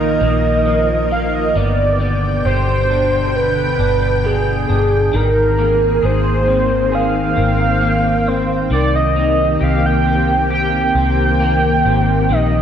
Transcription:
Already playing: fingered electric bass A#1, string machine D#3 A#3 F4 A#4, clean electric guitar F3 A#3 D#4, soft synth lead D#5
0.21 fingered electric bass A#1, clean electric guitar A#3
0.66 clean electric guitar F3
1.11 clean electric guitar A#3, soft synth lead F5
1.35 soft synth lead D#5
1.54 fingered electric bass G1, string machine B2 D3 G5, clean electric guitar B3, soft synth lead D5
2.00 clean electric guitar B3
2.45 fingered electric bass G1, clean electric guitar G4, soft synth lead C5
2.90 clean electric guitar D4
3.36 soft synth lead B4
3.79 fingered electric bass G1, clean electric guitar D4
4.24 clean electric guitar B3, soft synth lead G#4
4.69 fingered electric bass G1, clean electric guitar D4
5.13 fingered electric bass G#1, clean electric guitar D#3, string machine D#3 A#3 C4 G#4, soft synth lead A#4
5.58 clean electric guitar A#3
6.03 fingered electric bass G#1, clean electric guitar G#4, soft synth lead C5
6.47 clean electric guitar C4
6.90 clean electric guitar G#4, string machine G5
6.95 soft synth lead F5
7.37 fingered electric bass G#1, clean electric guitar C4
7.81 clean electric guitar A#3
8.26 clean electric guitar C4, soft synth lead C5
8.70 fingered electric bass C2, string machine D#3 A#3 G4, clean electric guitar D#3, soft synth lead D5
8.95 soft synth lead D#5
9.16 clean electric guitar A#3
9.60 fingered electric bass C2, clean electric guitar G4, soft synth lead F5
9.86 soft synth lead G5
10.06 clean electric guitar C4
10.50 clean electric guitar G4, soft synth lead G5
10.95 fingered electric bass C2, clean electric guitar C4
11.40 clean electric guitar A#3
11.85 fingered electric bass G#1, clean electric guitar C4
12.29 fingered electric bass A#1, clean electric guitar D#3, string machine F3 A#3 F4, soft synth lead D#5

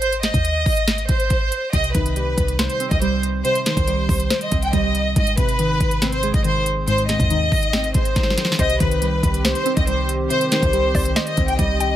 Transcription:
Already playing: 808-style bass G#1
0.02 violin section C5, closed hi-hat
0.12 closed hi-hat
0.23 violin section D#5, snare, closed hi-hat
0.34 808-style bass D#2, kick, closed hi-hat
0.45 closed hi-hat
0.66 808-style bass G#1, kick, open hi-hat
0.77 closed hi-hat
0.88 snare, closed hi-hat
0.98 closed hi-hat
1.09 808-style bass G#1, violin section C5, kick, closed hi-hat
1.20 closed hi-hat
1.30 808-style bass G#1, kick, closed hi-hat
1.52 closed hi-hat
1.73 808-style bass C2, synth keys C3, violin section D#5, kick, closed hi-hat
1.84 closed hi-hat
1.95 808-style bass C2, synth keys D#3, violin section B4, kick, closed hi-hat
2.06 closed hi-hat
2.16 synth keys G3, closed hi-hat
2.38 808-style bass C2, kick, closed hi-hat
2.48 closed hi-hat
2.59 synth keys C5, snare, closed hi-hat
2.69 violin section C5, closed hi-hat
2.80 synth keys C4, closed hi-hat
2.91 808-style bass C2, violin section D#5, kick, closed hi-hat
3.02 synth keys G3, violin section C5, closed hi-hat
3.23 closed hi-hat
3.45 synth keys C3, violin section C5, closed hi-hat
3.55 closed hi-hat
3.66 synth keys D#3, violin section C5, snare, closed hi-hat
3.77 808-style bass C2, kick, closed hi-hat
3.88 synth keys G3, closed hi-hat
4.09 808-style bass C2, kick, open hi-hat
4.20 closed hi-hat
4.30 synth keys C5, snare, closed hi-hat
4.41 violin section D#5, closed hi-hat
4.51 808-style bass C2, synth keys C4, kick, closed hi-hat
4.62 violin section G5, closed hi-hat
4.73 808-style bass C2, synth keys G3, violin section D#5, kick, closed hi-hat
4.95 closed hi-hat
5.16 808-style bass G#1, synth keys G#2, violin section D#5, kick, closed hi-hat
5.27 closed hi-hat
5.37 808-style bass G#1, synth keys C3, violin section B4, kick, closed hi-hat
5.49 closed hi-hat
5.59 synth keys D#3, closed hi-hat
5.80 808-style bass G#1, kick, closed hi-hat
5.91 closed hi-hat
6.02 synth keys C4, snare, closed hi-hat
6.12 violin section C5, closed hi-hat
6.23 synth keys G#3, closed hi-hat
6.34 808-style bass G#1, violin section D#5, kick, closed hi-hat
6.44 synth keys D#3, violin section C5, closed hi-hat
6.66 closed hi-hat
6.88 synth keys G#2, violin section C5, closed hi-hat
6.98 closed hi-hat
7.09 synth keys C3, violin section D#5, snare, closed hi-hat
7.20 808-style bass D#2, kick, closed hi-hat
7.30 synth keys D#3, closed hi-hat
7.52 808-style bass G#1, kick, open hi-hat
7.63 closed hi-hat
7.73 synth keys C4, snare, closed hi-hat
7.84 closed hi-hat
7.94 808-style bass G#1, synth keys G#3, violin section C5, kick, closed hi-hat
8.05 closed hi-hat
8.16 808-style bass G#1, synth keys D#3, kick, snare, closed hi-hat
8.23 snare
8.30 snare
8.38 snare, closed hi-hat
8.45 snare
8.52 snare
8.59 808-style bass C2, synth keys C3, analog synth pad D#3 C4 G4, synth pluck C5, violin section D#5, kick, closed hi-hat
8.70 closed hi-hat
8.80 808-style bass C2, synth keys D#3, violin section B4, kick, closed hi-hat
8.91 closed hi-hat
9.02 synth keys G3, closed hi-hat
9.23 808-style bass C2, kick, closed hi-hat
9.34 closed hi-hat
9.45 synth keys C5, snare, closed hi-hat
9.55 violin section C5, closed hi-hat
9.66 synth keys C4, closed hi-hat
9.77 808-style bass C2, violin section D#5, kick, closed hi-hat
9.87 synth keys G3, violin section C5, closed hi-hat
10.09 closed hi-hat
10.30 synth keys C3, violin section C5, closed hi-hat
10.41 closed hi-hat
10.52 synth keys D#3, violin section C5, snare, closed hi-hat
10.63 808-style bass C2, kick, closed hi-hat
10.73 synth keys G3, closed hi-hat
10.95 808-style bass C2, synth pluck D5, kick, open hi-hat
11.05 closed hi-hat
11.16 synth keys C5, synth pluck D#5, snare, closed hi-hat
11.27 violin section D#5, closed hi-hat
11.37 808-style bass C2, synth keys C4, kick, closed hi-hat
11.48 violin section G5, closed hi-hat
11.59 808-style bass C2, synth keys G3, violin section D#5, kick, closed hi-hat
11.80 synth pluck G5, closed hi-hat

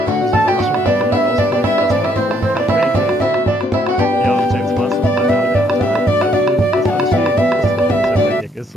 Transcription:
0.06 steel-string acoustic guitar D2 A2 D3 A3 D4 F#4, five-string banjo F#4, flute F#5, fiddle F#5, bodhran
0.21 steel-string acoustic guitar D3 A3 D4 F#4
0.32 steel-string acoustic guitar D3 A3 D4 F#4, five-string banjo A4, flute A5, fiddle A5, bodhran
0.47 steel-string acoustic guitar D3 A3 D4 F#4, five-string banjo G4, flute G5, fiddle G5, bodhran
0.59 steel-string acoustic guitar D2 A2 D3 A3 D4 F#4, five-string banjo F#4, flute F#5, fiddle F#5, bodhran
0.74 steel-string acoustic guitar D3 A3 D4 F#4, fiddle E5, bodhran
0.85 steel-string acoustic guitar G3 B3 D4 G4, five-string banjo D4, fiddle D5, flute D5, bodhran
1.00 steel-string acoustic guitar B3 D4 G4, bodhran
1.10 steel-string acoustic guitar G3 B3 D4, five-string banjo E4, fiddle E5, flute F#5, bodhran
1.15 steel-string acoustic guitar G4, flute E5
1.25 steel-string acoustic guitar G4, fiddle E5
1.29 steel-string acoustic guitar B3 D4
1.38 steel-string acoustic guitar G3 B3 D4 G4, five-string banjo D4, fiddle D5, flute D5, bodhran
1.50 five-string banjo D4, steel-string acoustic guitar D4 G4, fiddle D5, flute D5, bodhran
1.55 steel-string acoustic guitar B3
1.62 steel-string acoustic guitar G3 B3 D4, five-string banjo E4, fiddle E5, flute E5, bodhran
1.67 steel-string acoustic guitar G4
1.77 steel-string acoustic guitar B3 D4 G4, five-string banjo E4, bodhran
1.89 steel-string acoustic guitar A2 E3 A3 C4 E4, five-string banjo D4, fiddle D5, flute D5, bodhran
2.03 steel-string acoustic guitar A3 C4 E4, five-string banjo E4, fiddle E5, flute E5, bodhran
2.15 steel-string acoustic guitar A2 E3 A3 C4 E4, five-string banjo C4, flute C5, fiddle C5, bodhran
2.29 steel-string acoustic guitar A3 C4 E4, five-string banjo D4, bodhran
2.41 steel-string acoustic guitar E3 A3 C4 E4, five-string banjo C4, fiddle C5, flute C5, bodhran
2.56 steel-string acoustic guitar A3 C4 E4, five-string banjo D4, flute D5, fiddle D5, bodhran
2.68 steel-string acoustic guitar A2 E3 A3 C4 E4, five-string banjo E4, fiddle E5, flute E5, bodhran
2.82 steel-string acoustic guitar A3 C4 E4, bodhran
2.94 steel-string acoustic guitar D2 A2 D3 A3 C4 F#4, five-string banjo D4, fiddle D5, flute D5, bodhran
3.08 steel-string acoustic guitar D3 A3 C4 F#4, bodhran
3.20 steel-string acoustic guitar D2 A2 D3 A3 C4 F#4, five-string banjo E4, flute E5, fiddle E5, bodhran
3.34 steel-string acoustic guitar D3 A3 C4 F#4, bodhran
3.46 steel-string acoustic guitar D3 A3 C4 F#4, five-string banjo D4, flute D5, fiddle D5, bodhran
3.60 steel-string acoustic guitar D3 A3 C4 F#4, bodhran
3.72 steel-string acoustic guitar D2 A2 D3 A3 C4 F#4, five-string banjo E4, flute E5, fiddle E5, bodhran
3.87 steel-string acoustic guitar D3 A3 C4 F#4, five-string banjo F#4, fiddle F#5, flute F#5, bodhran
3.98 steel-string acoustic guitar G3 B3 D4 G4, five-string banjo G4, fiddle G5, flute A5, bodhran
4.05 flute G5
4.12 steel-string acoustic guitar B3 D4 G4
4.24 steel-string acoustic guitar G3 B3 D4 G4, bodhran
4.39 steel-string acoustic guitar B3 D4 G4, bodhran
4.50 steel-string acoustic guitar G3 B3 D4 G4, bodhran
4.64 steel-string acoustic guitar B3 D4 G4
4.76 steel-string acoustic guitar G3 B3 D4 G4, bodhran
4.90 steel-string acoustic guitar B3 D4 G4, bodhran
5.02 steel-string acoustic guitar G3 B3 D4 G4, fiddle D5, flute E5, bodhran
5.07 flute D5
5.17 steel-string acoustic guitar B3 D4 G4, bodhran
5.24 fiddle F#5
5.28 steel-string acoustic guitar G3 B3 D4 G4, flute E5, fiddle E5, bodhran
5.43 steel-string acoustic guitar B3 D4 G4
5.54 steel-string acoustic guitar G3 B3 D4 G4, flute D5, fiddle D5, bodhran
5.69 steel-string acoustic guitar B3 D4 G4, fiddle D5, flute D5, bodhran
5.80 steel-string acoustic guitar G3 B3 D4 G4, fiddle E5, flute E5 F#5, bodhran
5.95 steel-string acoustic guitar B3 D4 G4, bodhran
6.06 steel-string acoustic guitar F#3 A3 D4 F#4, fiddle D5, flute D5, bodhran
6.21 steel-string acoustic guitar A3 D4 F#4, flute F#5, fiddle F#5, bodhran
6.33 steel-string acoustic guitar F#3 A3 D4 F#4, flute D5, fiddle D5, bodhran
6.47 steel-string acoustic guitar A3 D4 F#4, bodhran
6.59 steel-string acoustic guitar F#3 A3 D4 F#4, flute D5, fiddle D5, bodhran
6.73 steel-string acoustic guitar A3 D4 F#4, flute E5, bodhran
6.85 steel-string acoustic guitar F#3 A3 D4 F#4, fiddle F#5, flute A5, bodhran
6.90 flute F#5
6.99 steel-string acoustic guitar A3 D4 F#4, bodhran
7.11 steel-string acoustic guitar E3 G3 B3 G4, fiddle D5, flute E5, bodhran
7.17 flute D5
7.25 steel-string acoustic guitar G3 B3 G4, bodhran
7.37 steel-string acoustic guitar E3 G3 B3 G4, fiddle E5, flute E5, bodhran
7.51 steel-string acoustic guitar G3 B3 G4, bodhran
7.63 steel-string acoustic guitar E3 G3 B3 G4, flute D5, fiddle D5, bodhran
7.77 steel-string acoustic guitar G3 B3 G4, flute D5, fiddle D5, bodhran
7.89 steel-string acoustic guitar E3 G3 B3 G4, fiddle E5, flute E5 F#5, bodhran
8.03 steel-string acoustic guitar G3 B3 G4, bodhran
8.15 steel-string acoustic guitar D2 A2 D3 A3 D4 F#4, fiddle D5, flute D5, bodhran
8.29 steel-string acoustic guitar D3 A3 D4 F#4, fiddle E5, flute E5

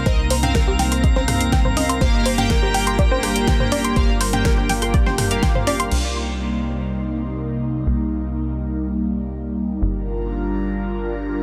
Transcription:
Already playing: analog synth pad C3 G3 A#3 D#4, synth texture A#5
0.06 analog synth bass C2, analog polysynth C4 A#4 D#5, synth arpeggio sound C5, kick, closed hi-hat
0.30 synth arpeggio sound C5, open hi-hat
0.43 analog polysynth C4 A#4 F5, synth arpeggio sound G5, closed hi-hat, mid tom, high conga
0.55 synth arpeggio sound A#4, kick, cross-stick, snare, closed hi-hat
0.68 synth arpeggio sound G4
0.79 synth arpeggio sound G5, snare, open hi-hat
0.92 synth arpeggio sound C6, closed hi-hat
1.04 synth arpeggio sound D#5, kick, closed hi-hat
1.16 synth arpeggio sound C5, snare, high conga
1.28 cross-stick, mid tom, open hi-hat
1.41 closed hi-hat
1.52 synth arpeggio sound G5, kick, snare, closed hi-hat
1.65 synth arpeggio sound C5, mid tom
1.77 synth arpeggio sound D#5, open hi-hat, high conga
1.89 synth arpeggio sound C6, closed hi-hat
2.01 analog synth bass G1, analog synth pad G3 D4 F4 A#4, analog polysynth A#3 G4 F5, synth arpeggio sound C5, kick, closed hi-hat
2.26 synth arpeggio sound C5, open hi-hat
2.38 analog polysynth A#3 G4 G5, synth arpeggio sound G5, closed hi-hat, mid tom, high conga
2.50 synth arpeggio sound A#4, kick, cross-stick, snare, closed hi-hat
2.63 synth arpeggio sound G4
2.74 synth arpeggio sound G5, open hi-hat
2.87 synth arpeggio sound C6, closed hi-hat
2.99 synth arpeggio sound D5, kick, closed hi-hat
3.11 synth arpeggio sound C5, high conga
3.23 cross-stick, open hi-hat
3.36 closed hi-hat
3.48 synth arpeggio sound G5, kick, snare, closed hi-hat
3.60 synth arpeggio sound C5, mid tom
3.72 synth arpeggio sound D5, open hi-hat, high conga
3.84 synth arpeggio sound C6, closed hi-hat
3.96 analog synth bass G1, analog polysynth A#3 G4 F5, synth arpeggio sound C5, kick, closed hi-hat
4.21 synth arpeggio sound C5, open hi-hat
4.33 analog polysynth A#3 G4 G5, synth arpeggio sound G5, closed hi-hat, mid tom, high conga
4.45 synth arpeggio sound A#4, kick, cross-stick, snare, closed hi-hat
4.58 synth arpeggio sound G4
4.69 synth arpeggio sound G5, snare, open hi-hat
4.82 synth arpeggio sound C6, cross-stick, closed hi-hat
4.94 synth arpeggio sound D5, kick, closed hi-hat
5.06 synth arpeggio sound C5, snare, high conga
5.18 cross-stick, mid tom, open hi-hat
5.31 analog polysynth A#3 G4 F5, closed hi-hat
5.43 synth arpeggio sound G5, kick, snare, closed hi-hat
5.55 synth arpeggio sound C5, mid tom
5.67 analog polysynth A#3 G4 F5, synth arpeggio sound D5, open hi-hat, high conga
5.80 synth arpeggio sound C6, closed hi-hat
5.91 analog synth bass C2, analog synth pad C3 G3 A#3 D#4, crash
7.87 analog synth bass C2
9.82 analog synth bass G1, analog synth pad D4 F4 A#4

